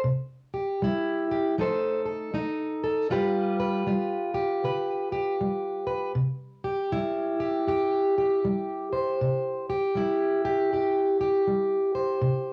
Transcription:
0.04 C3
0.54 G4
0.82 G3 E4
1.31 G4
1.58 F3 A3 D#4 A4 C5
2.06 A4
2.34 A3 D#4
2.84 A4
3.10 G2 G3 F4 G4 B4
3.60 B4
3.87 G3 F4
4.34 G4
4.64 D3 B4
5.12 G4
5.41 G3
5.87 B4
6.15 C3
6.64 G4
6.92 G3 E4
7.40 G4
7.67 G2 G4
8.18 G4
8.45 G3
8.93 C5
9.21 C3
9.70 G4
9.95 G3 E4
10.45 G4
10.73 G2 G4
11.21 G4
11.47 G3
11.95 C5
12.22 C3

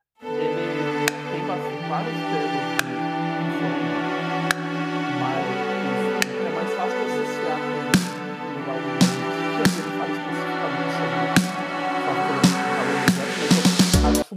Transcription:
0.22 D3 B3 A4
1.08 finger snap
1.72 E3 D4 G4
2.79 finger snap
3.44 C#4 F#4
4.51 finger snap
5.36 G3 B3 A4
6.22 finger snap
7.08 D3
7.94 finger snap, snare
8.58 E3 D4 G4
9.01 snare
9.65 finger snap, snare
10.29 E3 C#4 F#4
10.51 riser
11.36 finger snap, snare
12.22 G3 B3 A4
12.44 snare
13.08 finger snap, snare
13.51 snare
13.65 snare
13.79 snare
13.93 A3 D4 F#4 B4 D5, kick, snare, closed hi-hat, riser
14.15 closed hi-hat

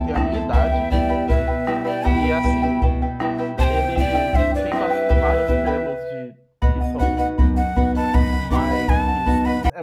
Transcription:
Already playing: E2 E4 A4 G5 A5
0.14 A3 C4 E4 A4 E5 A5, bombo rim, bombo low
0.33 E4 A4 C5 E5 A5
0.53 E2 E4 G4 B4 E5 G5, bombo low
0.72 E4 B4 G5
0.90 G3 B3 E4 B4 D5 E5 G5, bombo low
1.09 E4 G4 B4 E5 G5
1.27 B2 E4 B4 E5 G5, bombo low
1.47 E4 B4 G5
1.66 G3 B3 E4 B4 E5 G5, bombo rim
1.84 E4 G4 B4 D5 E5 G5
2.04 B2 E4 G4 B4 E5 G5 B5, bombo low
2.22 E4 B4 G5
2.43 G3 B3 E4 B4 E5 G5, bombo low
2.62 E4 G4 B4 E5 G5
2.82 B2 E4 B4 E5 G5, bombo low
3.02 E4 B4 G5
3.20 G3 B3 E4 B4 E5 G5, bombo rim
3.38 E4 G4 B4 E5 G5
3.57 C3 E4 G4 C5 E5 G5 A5, bombo low
3.63 G5
3.76 E4 C5 G5
3.95 G3 C4 E4 C5 E5 G5, bombo low
4.00 D5
4.14 E4 G4 C5 E5 G5
4.33 G2 E4 C5 E5 G5, bombo low
4.37 C5
4.52 E4 C5 D5 G5
4.57 B4
4.71 G3 C4 E4 C5 E5 G5, bombo rim
4.75 B4
4.90 E4 G4 C5 E5 G5
5.09 E3 E4 G4 B4 E5 G5, bombo low
5.29 E4 B4 G5
5.48 B3 E4 G4 B4 E5 G5, bombo low
5.66 E4 G4 B4 E5 G5
6.62 B2 B4 D#5 F#5, bombo low
6.81 D#5 F#5
6.98 B3 B4 D#5 F#5, bombo low
7.02 D#4 F#4
7.17 B4 D#5 F#5
7.38 F#2 B4 D#5 F#5, bombo low
7.56 D#5 F#5
7.76 B3 D#4 F#4 B4 D#5 F#5, bombo low
7.95 B4 D#5 F#5 A5
8.13 F#2 B4 D#5 F#5 B5, bombo low
8.33 D#5 F#5
8.50 B3 D#4 F#4 B4 D#5 F#5 D6, bombo low
8.56 B5
8.70 B4 D#5 F#5
8.88 F#2 B4 D#5 F#5 G#5, bombo low
9.00 A5
9.07 D#5 F#5
9.26 B3 D#4 F#4 B4 D#5 F#5, bombo low
9.45 B4 D#5 F#5 B5
9.64 E3 E4 G4 E5 G5 B5, bombo low

